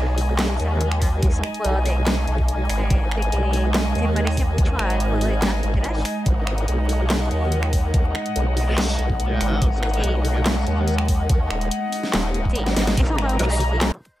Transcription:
Already playing: B1 G#3 D#4 D#5 G#5
0.18 open hi-hat
0.39 snare, clap, closed hi-hat
0.60 D#2, closed hi-hat
0.81 closed hi-hat
0.92 finger snap
1.02 kick, open hi-hat
1.23 D#2, kick, closed hi-hat
1.44 finger snap
1.54 closed hi-hat
1.64 B1, closed hi-hat
1.86 open hi-hat
2.07 snare, clap, closed hi-hat
2.27 B1, closed hi-hat
2.38 kick
2.48 closed hi-hat
2.69 G#1, finger snap, open hi-hat
2.90 G#1, kick, closed hi-hat
3.11 finger snap
3.22 closed hi-hat
3.32 B1, closed hi-hat
3.53 open hi-hat
3.74 snare, clap, closed hi-hat
3.95 D#2, closed hi-hat
4.16 closed hi-hat
4.27 finger snap
4.37 kick, open hi-hat
4.58 D#2, kick, closed hi-hat
4.79 G#1, finger snap
4.90 closed hi-hat
5.00 closed hi-hat
5.21 open hi-hat
5.42 snare, clap, closed hi-hat
5.63 G#1, closed hi-hat
5.74 kick
5.84 closed hi-hat
6.05 finger snap, open hi-hat
6.26 G#1 F#5, kick, closed hi-hat
6.47 finger snap
6.58 closed hi-hat
6.68 B1, closed hi-hat
6.89 open hi-hat
7.10 snare, clap, closed hi-hat
7.31 D#2, closed hi-hat
7.52 closed hi-hat
7.63 finger snap
7.73 kick, open hi-hat
7.94 D#2, kick, closed hi-hat
8.15 finger snap
8.26 closed hi-hat
8.36 B1, closed hi-hat
8.57 open hi-hat
8.78 snare, clap, closed hi-hat
8.99 B1, closed hi-hat
9.10 kick
9.20 closed hi-hat
9.41 G#1, finger snap, open hi-hat
9.62 G#1, kick, closed hi-hat
9.83 finger snap
9.94 closed hi-hat
10.04 B1, closed hi-hat
10.25 open hi-hat
10.46 snare, clap, closed hi-hat
10.67 D#2, closed hi-hat
10.88 closed hi-hat
10.98 finger snap
11.08 kick, open hi-hat
11.29 D#2, kick, closed hi-hat
11.50 D#1, finger snap
11.61 closed hi-hat
11.71 closed hi-hat
11.92 open hi-hat
12.03 snare
12.13 D#1, snare, clap, closed hi-hat
12.34 closed hi-hat
12.45 kick
12.55 G#1, closed hi-hat
12.66 snare
12.76 G#1, snare, open hi-hat
12.87 snare
12.97 G#1 A#5, kick, closed hi-hat
13.18 finger snap
13.29 closed hi-hat
13.39 B1, closed hi-hat
13.60 open hi-hat
13.81 snare, clap, closed hi-hat

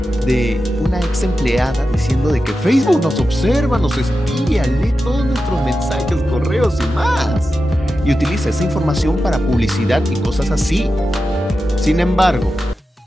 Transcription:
Already playing: G#1 B2 G#3 A#3 D#4 F#4 A#4 B4
0.04 closed hi-hat
0.13 F#4, closed hi-hat
0.22 closed hi-hat
0.30 G#3, closed hi-hat
0.49 B3
0.65 F#4, closed hi-hat
0.85 G#1 A#4, kick
1.02 B3, clap, closed hi-hat
1.22 F#4
1.38 A#4, closed hi-hat
1.48 closed hi-hat
1.58 G#1 F#4, kick, closed hi-hat
1.66 closed hi-hat
1.75 G#3, closed hi-hat
1.94 G#2 B3, kick
2.10 F#4, kick, closed hi-hat
2.30 A#4, kick
2.47 B3, clap, closed hi-hat
2.66 F#4
2.82 G#3 D#4 F#4 A#4 C#5, closed hi-hat
2.93 closed hi-hat
3.02 F#4, closed hi-hat
3.10 closed hi-hat
3.18 A#1 A#2 C#3 A#3 C#4 G#4 A#4, kick, closed hi-hat
3.28 C5
3.39 C#4
3.55 G#4, closed hi-hat
3.74 A#1 C5, kick
3.91 C#4, clap, closed hi-hat
4.11 G#4
4.27 F3 C5, closed hi-hat
4.37 closed hi-hat
4.47 A#1 G#4, kick, closed hi-hat
4.55 closed hi-hat
4.64 A#3, closed hi-hat
4.83 A#1 C#4, kick
4.99 G#4, closed hi-hat
5.19 C5
5.35 C#4 D#5 G#5, clap, closed hi-hat
5.55 G#4 C5 F5
5.72 C5, closed hi-hat
5.82 closed hi-hat
5.91 G#4 C#5, closed hi-hat
6.00 closed hi-hat
6.07 D2 D3 F3 C4 D4 E4 F4 C5 E5, kick, closed hi-hat
6.28 F4
6.44 F2 C5, closed hi-hat
6.64 D2 E5, kick, closed hi-hat
6.80 F4, clap, closed hi-hat
7.00 C5
7.16 E5, closed hi-hat
7.36 D2 C5, kick
7.52 D4, closed hi-hat
7.72 D2 F4, kick
7.88 C5, kick, closed hi-hat
8.08 E5
8.25 F4, clap, closed hi-hat
8.44 C5
8.61 D3 D4 E4 F4 C5 E5, closed hi-hat
8.80 C5
8.97 G1 G3 D4 F4 G4 A4 A#4, kick, closed hi-hat
9.17 A#3
9.33 F4, closed hi-hat
9.52 G2 A4, kick
9.69 A#3, clap, closed hi-hat
9.89 D2 F4
10.05 G2 A4, closed hi-hat
10.15 closed hi-hat
10.25 G1 F4, kick, closed hi-hat
10.33 closed hi-hat
10.41 G3, closed hi-hat
10.61 G1 A#3, kick
10.77 F4 A4 D5, closed hi-hat
10.97 A4 C5 F5
11.14 A#3 D5 G5, clap, closed hi-hat
11.33 G2 F4 A4 D5
11.49 G#1 B2 G#3 D#4 F#4 A#4 B4, kick, closed hi-hat
11.60 closed hi-hat
11.70 F#4, closed hi-hat
11.78 closed hi-hat
11.86 G#3, closed hi-hat
12.06 B3
12.22 F#4, closed hi-hat
12.42 G#1 A#4, kick
12.59 B3, clap, closed hi-hat

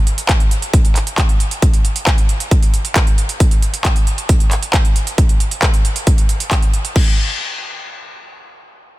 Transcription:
0.07 closed hi-hat
0.18 closed hi-hat
0.29 kick, clap, closed hi-hat
0.40 closed hi-hat
0.51 closed hi-hat
0.62 closed hi-hat
0.74 kick, closed hi-hat
0.85 closed hi-hat
0.96 clap, closed hi-hat
1.07 closed hi-hat
1.18 kick, clap, closed hi-hat
1.29 closed hi-hat
1.40 closed hi-hat
1.51 closed hi-hat
1.62 kick, closed hi-hat
1.74 closed hi-hat
1.85 closed hi-hat
1.96 closed hi-hat
2.07 kick, clap, closed hi-hat
2.18 closed hi-hat
2.29 closed hi-hat
2.40 closed hi-hat
2.51 kick, closed hi-hat
2.63 closed hi-hat
2.74 closed hi-hat
2.85 closed hi-hat
2.96 kick, clap, closed hi-hat
3.07 closed hi-hat
3.18 closed hi-hat
3.29 closed hi-hat
3.40 kick, closed hi-hat
3.51 closed hi-hat
3.62 closed hi-hat
3.74 closed hi-hat
3.85 kick, clap, closed hi-hat
3.96 closed hi-hat
4.07 closed hi-hat
4.18 closed hi-hat
4.29 kick, closed hi-hat
4.40 closed hi-hat
4.51 clap, closed hi-hat
4.63 closed hi-hat
4.74 kick, clap, closed hi-hat
4.85 closed hi-hat
4.96 closed hi-hat
5.07 closed hi-hat
5.18 kick, closed hi-hat
5.29 closed hi-hat
5.40 closed hi-hat
5.51 closed hi-hat
5.63 kick, clap, closed hi-hat
5.74 closed hi-hat
5.85 closed hi-hat
5.96 closed hi-hat
6.07 kick, closed hi-hat
6.18 closed hi-hat
6.29 closed hi-hat
6.40 closed hi-hat
6.51 kick, clap, closed hi-hat
6.62 closed hi-hat
6.74 closed hi-hat
6.85 closed hi-hat
6.96 kick, crash

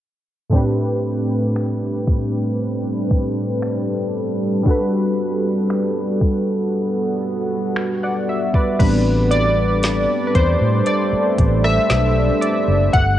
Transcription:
0.50 A2 G3 A3 C4 D4 A4 B4, kick
0.54 D4 G4 B4
1.56 finger snap
2.07 kick
3.11 kick
3.62 finger snap
4.63 G3 B3 D4 F#4, kick
4.69 A4 B4
5.70 finger snap
6.21 kick
6.73 F#4
7.76 finger snap
8.03 D5 F#5
8.29 E5
8.54 B4 D5, kick
8.79 A1 G3 A3 B3 C4 D4 A4 B4, kick, closed hi-hat, crash
9.31 D5, closed hi-hat
9.83 snare, closed hi-hat
10.27 B4
10.35 E2 C5, kick, closed hi-hat
10.61 A2
10.86 D5, closed hi-hat
11.13 muted fingered electric bass stroke
11.38 A1, kick, closed hi-hat
11.64 E5, cross-stick
11.90 B1, snare, closed hi-hat
12.41 D5, closed hi-hat
12.68 F#1
12.93 G1 F#3 B3 A4 F#5, kick, closed hi-hat

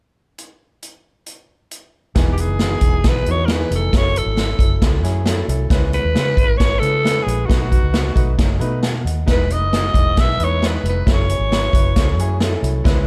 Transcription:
0.38 closed hi-hat
0.83 closed hi-hat
1.26 closed hi-hat
1.71 closed hi-hat
2.15 E1 E3 B3 D#4 G#4, kick, snare, closed hi-hat
2.33 G4
2.38 E3 B3 D#4 G#4 B4, closed hi-hat
2.49 F#1
2.59 E3 B3 D#4 F#4, snare, closed hi-hat
2.81 E1 E3 B3 D#4 G#4, kick, closed hi-hat
3.04 B1 E3 B3 D#4 G#4, kick, snare, closed hi-hat
3.08 B4
3.26 E2 E3 B3 D#4 F#4, closed hi-hat
3.31 C#5
3.45 E3 A#4, snare, closed hi-hat
3.50 B3 D#4 G#4 B4
3.71 F1 E3 B3 D#4 G#4, closed hi-hat
3.75 A4
3.93 F#1 F#3 C#4 E4 A4, kick, snare, closed hi-hat
3.97 C#5
4.16 F#3 E4 A4, closed hi-hat
4.26 G#1
4.37 F#3 C#4 E4 A4, snare, closed hi-hat
4.59 F#1 F#3 C#4 E4 A4, kick, closed hi-hat
4.82 C#2 F#3 C#4 E4 A4, kick, snare, closed hi-hat
5.03 F#2 F#3 C#4 E4 G#4, snare, closed hi-hat
5.26 F#3 C#4 E4 A4, snare, closed hi-hat
5.48 C2 F#3 C#4 E4 A4, closed hi-hat
5.70 C#2 G#3 C#4 E4 B4, kick, snare, closed hi-hat
5.92 G#3 C#4 E4 B4, closed hi-hat
6.05 D#2
6.14 C#3 G#3 C#4 E4 B4, snare, closed hi-hat
6.37 G#1 G#3 C#4 E4 B4, kick, closed hi-hat
6.58 G#1 G#3 C#4 E4 B4 C#5, kick, snare, closed hi-hat
6.79 C#3 G#3 C#4 E4 A4 B4, closed hi-hat
7.04 G#3 C#4 E4 B4, snare, closed hi-hat
7.23 A#1 G#3 C#4 G#4 B4
7.27 E4, closed hi-hat
7.46 B1 A3 D#4 F#4 B4, kick
7.50 snare, closed hi-hat
7.70 A3 D#4 F#4 B4, kick, closed hi-hat
7.83 C#2
7.92 A3 D#4 F#4 B4, snare, closed hi-hat
8.15 B1 A3 D#4 F#4 B4, kick, closed hi-hat
8.37 F#1 A3 D#4 F#4 C#5, kick, snare, closed hi-hat
8.59 B2 A3 D#4 F#4 B4 B5, closed hi-hat
8.82 F#5 A5, snare, closed hi-hat
9.05 D#2 D#5 F#5, closed hi-hat
9.26 E1 G#3 D#4 E4 B4, kick, snare, closed hi-hat
9.30 B4
9.50 G#3 D#4 E4 B4 D#5, closed hi-hat
9.61 F#1
9.73 G#3 D#4 E4 F#4, snare, closed hi-hat
9.94 E1 G#3 D#4 E4 G#4, kick, closed hi-hat
10.16 B1 G#3 D#4 E4 B4, kick, snare, closed hi-hat
10.20 E5
10.38 E2 G#3 D#4 E4 B4, closed hi-hat
10.44 C#5
10.62 G#3 D#4 E4 B4, snare, closed hi-hat
10.67 B4
10.83 F1 G#3 D#4 E4 B4, closed hi-hat
10.89 B4
11.06 F#1 F#3 C#4 E4 A4, kick, snare, closed hi-hat
11.13 C#5
11.29 F#3 C#4 E4 G#4, closed hi-hat
11.39 G#1
11.51 F#3 C#4 E4 B4, snare, closed hi-hat
11.73 F#1 F#3 C#4 E4 B4, kick, closed hi-hat
11.96 C#2 F#3 C#4 E4 A4, kick, snare, closed hi-hat
12.17 F#2 F#3 C#4 E4 G#4, closed hi-hat
12.40 F#3 C#4 E4 A4, snare, closed hi-hat
12.62 C2 F#3 C#4 E4 A4, closed hi-hat
12.84 C#2 G#3 C#4 E4 B4, kick, snare, closed hi-hat

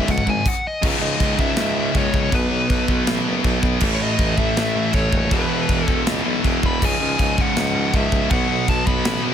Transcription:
Already playing: C#2 G#2 C#3 E5
0.08 C#2 G#2 F#5, kick, china
0.18 kick
0.26 G#1 C#2 G#2 G#5, kick
0.46 F#5, kick, crash
0.67 D#5
0.82 C#2 G#2 C#3, kick, crash, china
1.01 C#2 D#5
1.20 C#2, kick, china
1.38 C#2 G#2 C#3 E5, kick
1.56 C#2, snare, china
1.76 C#2 G#2 C#3
1.94 C#2 G#2 C#3 C#5, kick, china
2.14 C#2, kick
2.31 B1 B2 F#3 B3 B4, kick, china
2.51 B1
2.70 B1, kick, china
2.88 B1 F#3 B3, kick
2.92 B2
3.07 A1, snare, china
3.25 F#1 B2 F#3 B3
3.44 B1 B2 F#3 B3, kick, china
3.63 B1, kick
3.80 A1 A2 E3, kick, china, crash
3.85 A3
3.95 C#5
4.01 A1 D#5
4.19 A1, kick, china
4.37 A1 E3 A3 E5, kick
4.42 A2
4.57 A1, snare, china
4.75 A2 E3 A3
4.93 A1 A2 E3 A3 C#5, kick, china
5.13 D#1, kick
5.30 E1 E2 B2 E3 B4, kick, china
5.50 E1
5.69 E1, kick, china
5.84 E1 E3 A4, kick
5.89 E2 B2
6.07 C#2, snare, china
6.25 B1 E2 B2 E3
6.43 E1 E2 B2 E3, kick, china
6.63 E1 B5, kick
6.80 C#2 G#2 C#3, kick, crash, china
6.85 G#5
7.01 C#2
7.19 C#2, kick, china
7.38 C#2 G#2 C#3 F#5, kick
7.56 C#2, snare, china
7.75 C#2 G#2 C#3
7.93 C#2 G#2 C#3 E5, kick, china
8.12 C#2, kick
8.30 B1 B2 F#3 B3 F#5, kick, china
8.50 B1
8.68 B1 A5, kick, china
8.87 B1 B2 F#3 B3 B5, kick
9.05 A1, snare, china
9.24 F#1 B2 F#3 B3

